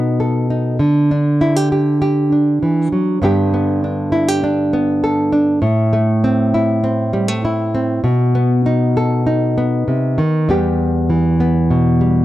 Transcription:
Already playing: B2 B3 D#4 A4
0.20 A4
0.50 D#4
0.79 D3
1.11 D4
1.41 E4
1.56 G4
1.72 G4
2.02 G4
2.32 D4
2.63 E3
2.92 F#3
3.22 G2 D3 B3 D4 G4
3.54 B3
3.84 D4
4.12 E4
4.28 G4
4.44 D4
4.73 B3
5.04 A4
5.33 D4
5.62 A2
5.93 A3
6.24 C4
6.54 E4
6.84 C4
7.13 G3
7.28 A3
7.45 E4
7.75 C4
8.04 B2
8.35 B3
8.66 D#4
8.97 A4
9.27 D#4
9.58 B3
9.88 C3
10.18 D#3
10.49 E2 G3 B3 G4
11.10 E3
11.40 B3
11.71 B2
12.01 G3

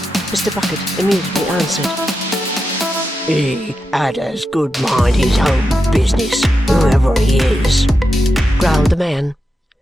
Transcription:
Already playing: F#3 C#4 A4, riser
0.04 closed hi-hat, shaker
0.15 snare, closed hi-hat, shaker
0.28 closed hi-hat, shaker
0.39 open hi-hat, shaker
0.51 closed hi-hat, shaker
0.63 snare, closed hi-hat, shaker
0.76 closed hi-hat, shaker
0.87 open hi-hat, shaker
1.00 closed hi-hat, shaker
1.11 snare, closed hi-hat, shaker
1.24 closed hi-hat, shaker
1.36 C#4 F#4 A4, snare, open hi-hat, shaker
1.49 shaker
1.60 snare, closed hi-hat, shaker
1.73 shaker
1.84 E4, snare, open hi-hat, shaker
1.97 E4, closed hi-hat, shaker
2.08 snare, closed hi-hat, shaker
2.21 closed hi-hat, shaker
2.32 C#4 F#4 A4, snare, open hi-hat, shaker
2.45 closed hi-hat, shaker
2.56 snare, closed hi-hat, shaker
2.70 closed hi-hat, shaker
2.80 E4, snare, open hi-hat, shaker
2.94 E4, closed hi-hat, shaker
4.74 snare
4.87 snare
4.99 F#1 A3 C#4 F#4, kick, closed hi-hat, crash, impact
5.23 cross-stick, open hi-hat
5.36 closed hi-hat
5.47 kick, clap, closed hi-hat
5.71 F#1 E4, open hi-hat
5.84 E4, closed hi-hat
5.95 F#1, kick, closed hi-hat
6.19 open hi-hat
6.32 cross-stick, closed hi-hat
6.44 kick, clap, closed hi-hat
6.68 F#1 C#4, open hi-hat
6.81 C#4, closed hi-hat
6.92 kick, closed hi-hat
7.16 G#1, cross-stick, open hi-hat
7.29 closed hi-hat
7.40 kick, clap, closed hi-hat
7.65 F#1, cross-stick, open hi-hat
7.78 closed hi-hat
7.89 F#1, kick, closed hi-hat
8.02 cross-stick
8.13 open hi-hat
8.26 closed hi-hat
8.37 F#1, kick, clap, closed hi-hat
8.61 F#1, open hi-hat
8.74 closed hi-hat
8.86 F#1, kick, closed hi-hat

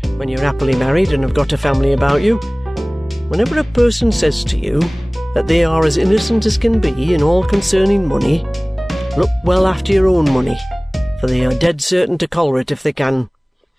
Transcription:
0.03 A1 G3 B3 C4 D4, kick, closed hi-hat
0.37 G4, closed hi-hat
0.60 A4, closed hi-hat
0.72 G1 B4, snare, closed hi-hat
1.05 G3 B3 C4 D4 A4, kick, closed hi-hat
1.28 kick
1.39 A1, closed hi-hat
1.63 D5
1.73 kick, closed hi-hat
1.97 B4, kick
2.08 B1 A4, snare, closed hi-hat
2.31 B4
2.42 C2, closed hi-hat
2.66 G4
2.76 D2 F3 G3 C4 E4 A4, closed hi-hat
3.11 closed hi-hat
3.34 closed hi-hat
3.45 A1, snare, closed hi-hat
3.78 kick, closed hi-hat
4.01 kick
4.11 G1 F3 A3 B3, closed hi-hat
4.46 kick, closed hi-hat
4.81 B1, snare, closed hi-hat
5.13 B4, closed hi-hat
5.37 G4
5.48 C2 F#4, kick, closed hi-hat
5.71 G4
5.82 B2 E3 D4 F#4, closed hi-hat
6.00 G#4
6.05 A4, closed hi-hat
6.17 D2 G4, snare, closed hi-hat
6.50 kick, closed hi-hat
6.74 F#4, kick
6.84 B1 G4, closed hi-hat
7.08 A4
7.19 kick, closed hi-hat
7.41 B4, kick
7.53 F#1, snare, closed hi-hat
7.76 C5
7.86 closed hi-hat
8.10 B4
8.21 G#1 F#3 A#3 B3 C#4 A#4, closed hi-hat
8.44 C#5
8.54 closed hi-hat
8.78 D#5
8.90 B1 C#5, snare, closed hi-hat
9.11 F5, closed hi-hat
9.23 kick, closed hi-hat
9.46 kick
9.56 C#2 F3 A#3 B3 D#4, closed hi-hat
9.92 kick, closed hi-hat
10.26 D#1 D#5, snare, closed hi-hat
10.48 G5
10.59 closed hi-hat
10.71 F5
10.94 F#1 D#5, kick, closed hi-hat
11.28 closed hi-hat
11.34 D#5
11.40 C#5
11.51 closed hi-hat
11.63 G#1, snare, closed hi-hat

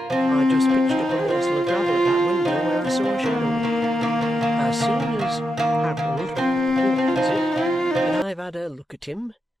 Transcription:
0.10 F3 C4
0.50 F3 C4
0.69 F3 C4
0.89 F3 C4 D#4
1.09 F3 C4
1.20 G#4
1.28 F3 C4 F4
1.66 F3 C4 F4
1.86 F3 C4
2.05 F3 C4
2.45 F3 C4 D#4
2.84 F3 C4
3.03 F3 C4
3.24 D#3 A#3
3.63 D#3 A#3
3.82 D#3 A#3
4.01 D#3 A#3
4.21 D#3 A#3
4.41 D#3 A#3
4.80 D#3 A#3
5.00 D#3 A#3
5.19 D#3 A#3
5.57 D#3 A#3
5.97 D#3 A#3
6.17 D#3 A#3
6.36 F3 C4
6.76 F3 C4
6.96 F3 C4
7.08 F4
7.15 F3 C4 D#4
7.35 F3 C4
7.52 F4
7.56 F3 C4
7.91 F3 D#4
7.96 C4
8.13 F3 C4

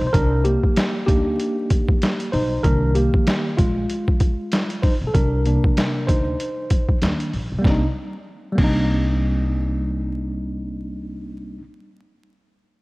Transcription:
0.01 B1
0.07 C5
0.13 C2 D4 A#4, kick, closed hi-hat
0.45 A#3 G4, closed hi-hat
0.64 kick
0.77 snare, closed hi-hat
1.06 D2 A#3 D4 D#4 G4, kick, closed hi-hat
1.40 closed hi-hat
1.70 kick, closed hi-hat
1.89 kick
2.02 snare, closed hi-hat
2.20 closed hi-hat
2.32 B1 D#4 C5, open hi-hat
2.63 C2 D#3 A#3 D4 A#4, kick, closed hi-hat
2.95 A#3 G4, closed hi-hat
3.14 kick
3.26 snare, closed hi-hat
3.57 A#1 G#3 F4, kick, closed hi-hat
3.89 closed hi-hat
4.08 kick
4.20 kick, closed hi-hat
4.52 snare, closed hi-hat
4.70 closed hi-hat
4.82 D#4 C5, kick, open hi-hat
5.01 B1
5.07 A4
5.14 C2 D4 A#4, kick, closed hi-hat
5.45 C3 A#3 D4, closed hi-hat
5.64 kick
5.77 snare, closed hi-hat
6.07 D2 D#4 C5, kick, closed hi-hat
6.40 closed hi-hat
6.70 kick, closed hi-hat
6.89 kick
7.02 D#2 D#3 A#3 D4, snare, closed hi-hat
7.20 closed hi-hat
7.33 A#1, open hi-hat
7.52 B1
7.59 G3 A#3
7.64 C2 C4 D4, kick, snare
7.70 D#4
8.52 G3 A#3
8.58 C2 C4 D4, kick, crash
8.64 D#4

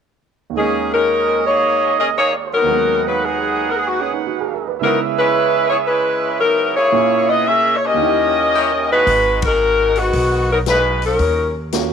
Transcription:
0.50 D#2 D#3
0.55 D#3 G#3 A#3 C#4 G#4 A#4 C#5 D#5
0.61 C#4
0.93 G#3 C#4 D#4 A#4
1.47 A#3 D#4 G#4 C#5
1.62 A#4 C#5
1.99 C#4 G#4 A#4 D#5
2.18 A#3 D#4 G#4 C#5
2.54 F#3 B3 D#4 A#4
2.62 D#2 D#3
2.66 F#3 G#3 D#4 G#4 A#4 B4 F#5
2.71 B3 A#4
3.07 F#3 A#3 D#4 B4
3.25 F#3 B3 D#4 G#4
3.70 A#4
3.77 G#4
3.88 F#4
4.00 C#4 G#4
4.13 D#4
4.27 F#4
4.41 G#4
4.54 A#4
4.67 B4
4.79 C#3 F#3 G#3 B3 E4 G#4 B4 C#5 D#5 E5
4.83 B3 D#4 A#4
5.18 G#3 C#4 E4 B4
5.69 B3 E4 G#4 C#5
5.87 G#3 C#4 E4 B4
6.40 F#3 B3 D#4 A#4
6.77 A#3 E4 G#4 C#5
6.92 A#2 A#3 C#4 E4 G#4 A#4 C#5 E5
7.29 B3 E4 G#4 D#5
7.47 C#4 G#4 A#4 E5
7.76 C#5
7.85 C#4 G4 A#4 D#5
7.94 D#2 D#3
7.99 C#4 E4 G4 C#5 D#5
8.05 G4
8.53 A#3 E4 G4 A#4 C#5 E5
8.71 C#5
8.80 G5
8.89 G#3 D#4 F#4 B4 D#5
9.07 G#1, kick, open hi-hat
9.42 G#3 D#4 F#4 A#4, kick, ride
9.96 D#3 G#3 B3 F#4, open hi-hat
10.13 B1, kick, open hi-hat
10.52 F#3 B3 D#4 A#4
10.66 G#3 D#4 F#4 B4, snare, closed hi-hat
11.02 F#3 C#4 D#4, open hi-hat
11.06 A#4
11.19 D#2, kick, open hi-hat
11.72 A#3 C#4 F4 F#4, snare, closed hi-hat

